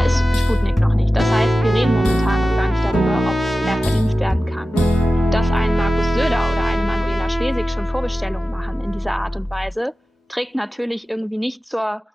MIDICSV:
0, 0, Header, 1, 6, 480
1, 0, Start_track
1, 0, Key_signature, 4, "major"
1, 0, Tempo, 848656
1, 672, Time_signature, 4, 2, 24, 8
1, 1159, Tempo, 894188
1, 2119, Tempo, 949367
1, 6180, End_track
2, 0, Start_track
2, 0, Title_t, "Trumpet"
2, 0, Program_c, 0, 56
2, 0, Note_on_c, 0, 71, 94
2, 437, Note_off_c, 0, 71, 0
2, 679, Note_on_c, 0, 64, 113
2, 920, Note_on_c, 0, 68, 99
2, 928, Note_off_c, 0, 64, 0
2, 1040, Note_on_c, 0, 66, 95
2, 1049, Note_off_c, 0, 68, 0
2, 1278, Note_off_c, 0, 66, 0
2, 1281, Note_on_c, 0, 66, 96
2, 1517, Note_on_c, 0, 64, 94
2, 1525, Note_off_c, 0, 66, 0
2, 1634, Note_off_c, 0, 64, 0
2, 1637, Note_on_c, 0, 63, 109
2, 2336, Note_off_c, 0, 63, 0
2, 2599, Note_on_c, 0, 64, 109
2, 4905, Note_off_c, 0, 64, 0
2, 6180, End_track
3, 0, Start_track
3, 0, Title_t, "Upright piano"
3, 0, Program_c, 1, 0
3, 0, Control_c, 1, 64, 127
3, 0, Note_on_c, 1, 64, 72
3, 0, Note_on_c, 1, 66, 67
3, 404, Note_off_c, 1, 64, 0
3, 410, Note_off_c, 1, 66, 0
3, 662, Note_on_c, 1, 57, 67
3, 667, Note_on_c, 1, 60, 61
3, 672, Note_on_c, 1, 64, 70
3, 677, Note_on_c, 1, 66, 67
3, 678, Control_c, 1, 64, 0
3, 684, Note_on_c, 1, 71, 61
3, 717, Note_off_c, 1, 71, 0
3, 721, Note_on_c, 1, 72, 77
3, 777, Control_c, 1, 64, 127
3, 1609, Note_off_c, 1, 57, 0
3, 1611, Note_off_c, 1, 60, 0
3, 1613, Note_off_c, 1, 64, 0
3, 1616, Note_off_c, 1, 66, 0
3, 1622, Note_on_c, 1, 57, 73
3, 1626, Note_on_c, 1, 59, 70
3, 1632, Note_on_c, 1, 63, 62
3, 1637, Note_off_c, 1, 72, 0
3, 1637, Note_on_c, 1, 66, 69
3, 1639, Control_c, 1, 64, 0
3, 1643, Note_on_c, 1, 71, 77
3, 1737, Control_c, 1, 64, 127
3, 2569, Note_off_c, 1, 57, 0
3, 2571, Note_off_c, 1, 59, 0
3, 2574, Note_off_c, 1, 63, 0
3, 2574, Note_on_c, 1, 56, 84
3, 2576, Note_off_c, 1, 66, 0
3, 2579, Note_off_c, 1, 71, 0
3, 2588, Note_on_c, 1, 59, 77
3, 2599, Control_c, 1, 64, 0
3, 2599, Note_on_c, 1, 64, 81
3, 2614, Note_on_c, 1, 71, 94
3, 2694, Control_c, 1, 64, 127
3, 5039, Note_off_c, 1, 56, 0
3, 5053, Note_off_c, 1, 59, 0
3, 5064, Note_off_c, 1, 64, 0
3, 5080, Note_off_c, 1, 71, 0
3, 5787, Control_c, 1, 64, 0
3, 6180, End_track
4, 0, Start_track
4, 0, Title_t, "Steel-string acoustic guitar"
4, 0, Program_c, 2, 25
4, 0, Note_on_c, 2, 59, 49
4, 0, Note_on_c, 2, 64, 59
4, 0, Note_on_c, 2, 71, 56
4, 65, Note_off_c, 2, 71, 0
4, 72, Note_on_c, 2, 71, 65
4, 73, Note_off_c, 2, 64, 0
4, 76, Note_off_c, 2, 59, 0
4, 80, Note_on_c, 2, 64, 54
4, 82, Note_on_c, 2, 59, 45
4, 668, Note_on_c, 2, 57, 70
4, 669, Note_off_c, 2, 59, 0
4, 669, Note_off_c, 2, 71, 0
4, 671, Note_on_c, 2, 60, 77
4, 672, Note_off_c, 2, 64, 0
4, 674, Note_on_c, 2, 66, 63
4, 678, Note_on_c, 2, 69, 66
4, 1029, Note_off_c, 2, 69, 0
4, 1031, Note_off_c, 2, 66, 0
4, 1034, Note_off_c, 2, 57, 0
4, 1034, Note_off_c, 2, 60, 0
4, 1036, Note_on_c, 2, 69, 68
4, 1038, Note_on_c, 2, 66, 72
4, 1040, Note_on_c, 2, 57, 70
4, 1041, Note_on_c, 2, 60, 78
4, 1043, Note_on_c, 2, 45, 64
4, 1043, Note_on_c, 2, 52, 66
4, 1386, Note_off_c, 2, 57, 0
4, 1390, Note_off_c, 2, 60, 0
4, 1392, Note_on_c, 2, 57, 60
4, 1394, Note_off_c, 2, 69, 0
4, 1395, Note_off_c, 2, 66, 0
4, 1396, Note_on_c, 2, 60, 56
4, 1397, Note_off_c, 2, 45, 0
4, 1398, Note_off_c, 2, 52, 0
4, 1401, Note_on_c, 2, 66, 59
4, 1403, Note_on_c, 2, 69, 69
4, 1631, Note_off_c, 2, 57, 0
4, 1631, Note_on_c, 2, 47, 77
4, 1634, Note_off_c, 2, 60, 0
4, 1634, Note_off_c, 2, 69, 0
4, 1635, Note_on_c, 2, 51, 87
4, 1635, Note_on_c, 2, 54, 82
4, 1636, Note_off_c, 2, 66, 0
4, 1636, Note_on_c, 2, 59, 76
4, 1639, Note_on_c, 2, 63, 80
4, 1640, Note_on_c, 2, 69, 81
4, 1748, Note_off_c, 2, 69, 0
4, 1752, Note_off_c, 2, 47, 0
4, 1752, Note_off_c, 2, 63, 0
4, 1754, Note_off_c, 2, 51, 0
4, 1754, Note_off_c, 2, 54, 0
4, 1754, Note_on_c, 2, 69, 60
4, 1755, Note_off_c, 2, 59, 0
4, 1759, Note_on_c, 2, 63, 54
4, 1761, Note_on_c, 2, 59, 52
4, 1765, Note_on_c, 2, 54, 44
4, 1990, Note_off_c, 2, 69, 0
4, 1992, Note_off_c, 2, 63, 0
4, 1996, Note_off_c, 2, 59, 0
4, 1997, Note_on_c, 2, 69, 60
4, 1998, Note_on_c, 2, 63, 49
4, 1999, Note_off_c, 2, 54, 0
4, 2003, Note_on_c, 2, 59, 51
4, 2006, Note_on_c, 2, 54, 51
4, 2584, Note_on_c, 2, 52, 89
4, 2588, Note_off_c, 2, 54, 0
4, 2590, Note_on_c, 2, 56, 95
4, 2593, Note_off_c, 2, 69, 0
4, 2594, Note_off_c, 2, 63, 0
4, 2596, Note_off_c, 2, 59, 0
4, 2598, Note_on_c, 2, 59, 91
4, 2602, Note_on_c, 2, 64, 74
4, 2608, Note_on_c, 2, 68, 99
4, 5069, Note_off_c, 2, 52, 0
4, 5075, Note_off_c, 2, 56, 0
4, 5083, Note_off_c, 2, 59, 0
4, 5088, Note_off_c, 2, 64, 0
4, 5093, Note_off_c, 2, 68, 0
4, 6180, End_track
5, 0, Start_track
5, 0, Title_t, "Upright bass"
5, 0, Program_c, 3, 32
5, 0, Note_on_c, 3, 28, 99
5, 410, Note_off_c, 3, 28, 0
5, 434, Note_on_c, 3, 32, 108
5, 653, Note_off_c, 3, 32, 0
5, 673, Note_on_c, 3, 33, 115
5, 1137, Note_off_c, 3, 33, 0
5, 1158, Note_on_c, 3, 33, 116
5, 1610, Note_off_c, 3, 33, 0
5, 1631, Note_on_c, 3, 35, 92
5, 2121, Note_on_c, 3, 32, 89
5, 2128, Note_off_c, 3, 35, 0
5, 2336, Note_off_c, 3, 32, 0
5, 2353, Note_on_c, 3, 39, 90
5, 2573, Note_off_c, 3, 39, 0
5, 2593, Note_on_c, 3, 28, 101
5, 5059, Note_off_c, 3, 28, 0
5, 6180, End_track
6, 0, Start_track
6, 0, Title_t, "Drums"
6, 193, Note_on_c, 9, 54, 94
6, 249, Note_off_c, 9, 54, 0
6, 1162, Note_on_c, 9, 54, 83
6, 1216, Note_off_c, 9, 54, 0
6, 2116, Note_on_c, 9, 54, 88
6, 2167, Note_off_c, 9, 54, 0
6, 2591, Note_on_c, 9, 54, 88
6, 2642, Note_off_c, 9, 54, 0
6, 6180, End_track
0, 0, End_of_file